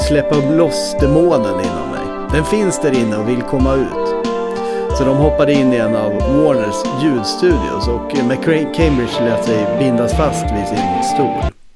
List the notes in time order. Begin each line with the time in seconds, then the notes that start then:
Already playing: G3 A#3 G4 D5 A5
0.01 D4, kick
0.33 C4, snare, ride, tambourine
0.66 D4
0.99 C4 D4 F4 C5 E5, kick, ride
1.31 E4
1.64 F4, snare, ride, tambourine
1.97 G4
2.29 E4, kick, ride
2.61 D4
2.94 C4, snare, ride, tambourine
3.26 D4
3.59 A#3 F4 A5, kick, ride
3.91 E4 A#4
4.24 F4 A#4, snare, ride, tambourine
4.57 G4
4.89 E4 D5, kick, ride
5.22 D4, kick
5.54 C4, snare, ride, tambourine
5.59 D5
5.88 D4
6.20 D4 F4 A4, kick, ride
6.24 C5
6.53 E4
6.85 F4, snare, ride, tambourine
7.18 G4
7.50 E4, kick, ride
7.83 D4, kick
8.15 C4, snare, ride, tambourine
8.48 D4
8.80 G2 D3 F3 A#3 D4 F4 G4 A4, kick, ride
9.13 A#3 D4 E4 A4 D5
9.18 F3
9.46 F4 D5, snare, ride, tambourine
9.78 G4
10.10 E3 F3 A#3 D4 F5, kick, ride
10.15 A4
10.44 D4, kick
10.75 F3 A#3 C4 D4 G5, snare, ride, tambourine
10.80 A4
11.09 D4
11.40 D3 F3 C4 D4 F4 E5, kick, ride
11.44 C4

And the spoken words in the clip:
släppa loss demonen inom mig. Den finns där inne och vill komma ut. Så de hoppade in i en av Warners ljudstudios och Cambridge lät sig bindas fast vid sin stol.